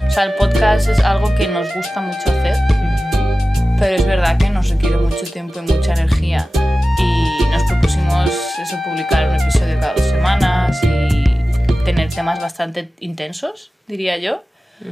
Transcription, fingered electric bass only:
0.00 0.11 C2 medium
0.41 0.55 A#1 loud
0.56 0.97 G#1 medium
0.99 1.39 A#1 medium
2.28 2.68 C2 medium
2.70 2.96 G#1 medium
3.13 3.54 G1 medium
3.56 3.82 A#1 loud
3.99 4.25 G#1 medium
4.27 4.40 A#1 medium
4.41 5.08 G1 medium
5.70 6.10 C2 medium
6.12 6.39 D#2 medium
6.56 6.96 C2 medium
6.98 7.24 A#1 loud
7.41 7.67 G#1 medium
7.69 7.83 A#1 medium
7.84 8.24 D2 medium
9.13 9.53 C2 medium
9.55 9.81 A#1 medium
9.98 10.39 C2 medium
10.41 10.67 A#1 medium
10.85 11.10 D2 medium
11.13 11.26 A#1 medium
11.26 11.94 A#1 medium

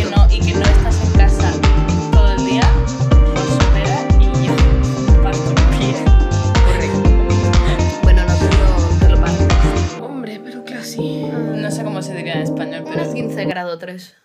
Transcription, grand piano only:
0.54 0.63 D#3 medium
0.54 0.63 A3 medium
0.54 0.63 D4 medium
0.54 0.63 G4 loud
0.65 0.78 D#3 medium
0.65 0.78 A3 medium
0.65 0.79 D4 medium
0.65 0.79 G4 medium
1.14 1.61 D#3 medium
1.14 1.61 A3 medium
1.14 1.61 D4 medium
1.14 1.61 G4 loud
1.63 2.12 D#3 medium
1.63 2.12 A3 medium
1.63 2.12 D4 medium
1.63 2.12 G4 medium
3.11 3.46 D#3 medium
3.11 3.46 C4 medium
3.11 3.46 D4 medium
3.11 3.46 A#4 loud
3.48 4.44 D#3 medium
3.48 4.44 C4 medium
3.48 4.45 D4 medium
3.48 4.45 D5 medium
4.47 4.56 D#3 medium
4.47 4.56 C4 medium
4.47 4.57 D4 medium
4.47 4.57 A#4 medium
4.59 4.72 D#3 medium
4.59 4.72 C4 medium
4.59 4.72 D4 medium
4.59 4.72 A#4 medium
5.08 5.54 D#3 medium
5.08 5.55 C4 medium
5.08 5.55 D4 medium
5.08 5.55 A#4 loud
5.57 6.05 D#3 medium
5.57 6.05 C4 medium
5.57 6.05 D4 medium
5.57 6.06 A#4 medium
7.04 7.39 F3 medium
7.04 7.39 A#3 medium
7.04 7.40 C4 medium
7.04 7.40 A4 loud
7.42 7.77 F3 medium
7.42 7.77 A#3 medium
7.42 7.78 C4 medium
7.42 7.78 C5 medium
8.40 8.49 D#3 medium
8.40 8.50 A3 medium
8.40 8.50 D4 medium
8.40 8.50 G4 loud
8.52 8.65 D#3 medium
8.52 8.65 A3 medium
8.52 8.65 D4 medium
8.52 8.66 G4 medium
9.01 9.36 D#3 medium
9.01 9.37 A3 medium
9.01 9.37 G4 loud
9.01 9.37 D5 medium
9.39 9.61 D#3 medium
9.39 9.61 A3 medium
9.39 9.61 D4 medium
9.39 9.61 G4 medium
9.64 9.75 D#3 medium
9.64 9.75 A3 medium
9.64 9.75 D4 medium
9.64 9.76 G4 loud
10.98 11.33 D#3 medium
10.98 11.33 C4 medium
10.98 11.33 D4 medium
10.98 11.33 A#4 medium
11.35 12.31 D#3 medium
11.35 12.31 C4 medium
11.35 12.32 D#4 medium
11.35 12.32 D5 medium
12.34 12.43 D#3 medium
12.34 12.43 C4 medium
12.34 12.43 D4 medium
12.34 12.43 A#4 medium
12.45 12.59 D#3 medium
12.45 12.59 C4 medium
12.45 12.59 D4 medium
12.45 12.59 A#4 medium
12.95 13.41 D#3 medium
12.95 13.42 C4 medium
12.95 13.42 A#4 medium
12.95 13.42 D5 medium
13.44 13.51 D#3 medium
13.44 13.51 C4 medium
13.44 13.51 D4 medium
13.44 13.51 A#4 medium

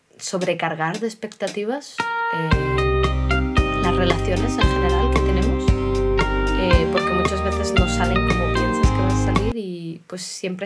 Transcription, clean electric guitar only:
2.00 2.54 A#4 medium
2.51 2.78 C5 medium
2.78 3.02 D#5 medium
3.03 3.11 D#5 medium
3.31 3.38 F5 medium
3.57 4.61 D#5 medium
4.61 6.25 C5 medium
6.19 6.74 A#4 medium
6.71 6.78 C5 medium
6.97 7.54 D#5 medium
7.54 7.76 D5 medium
7.77 8.15 F5 medium
8.16 8.27 D#5 medium
8.28 8.55 D#5 medium
8.55 9.52 C5 medium

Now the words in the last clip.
sobrecargar de expectativas las relaciones en general que tenemos. Eh, porque muchas veces no salen como piensas que vas a salir y pues siempre